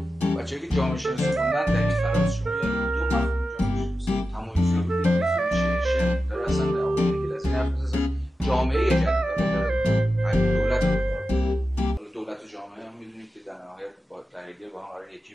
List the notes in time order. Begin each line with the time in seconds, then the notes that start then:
Already playing: E2
0.21 E3 G3 C#4 E4 A4
0.70 D2 D3 F3 C4 D4 A4
1.05 A4
1.18 D3 F3 C4 D4 A4 C5
1.37 E5
1.52 D5
1.67 A1 D3 F3 C4 D4 A4
1.98 C#5
2.14 D3 F3 C4 D4 A4
2.46 A#4
2.62 C2 C3 G3 A#3 E4 G4
3.10 C3 G3 A#3 E4 G4
3.59 G1 C3 G3 A#3 E4 G4
4.07 C3 G3 A#3 E4 G4
4.55 F2 F3 C4 D4 A4
4.89 A4
5.04 F3 C4 D4 A4 C5
5.22 E5
5.38 D5
5.51 C2 F3 C4 D4 A4
5.85 C5
5.99 F3 C4 D4 A4
6.34 G4
6.47 D2 D3 F3 C4 D4 A4
6.97 D3 F3 C4 D4 A4
7.44 C#2 C#3 G#3 B3 F4 G#4
7.93 C#3 G#3 B3 F4 G#4
8.40 C2 C3 E3 G3 C4 E4 A4
8.74 A4
8.90 C3 E3 G3 C4 E4 A4 C5
9.07 E5
9.23 D5
9.37 B1 C3 E3 G3 C4 E4 A4
9.69 C5
9.85 A1 C3 E3 G3 C4 E4 A4
10.17 C5
10.33 G1 D3 F3 A#3 D4 G4
10.81 D3 F3 A#3 D4 G4
11.29 C2 C3 G3 A#3 E4 G4
11.77 C3 G3 A#3 E4 G4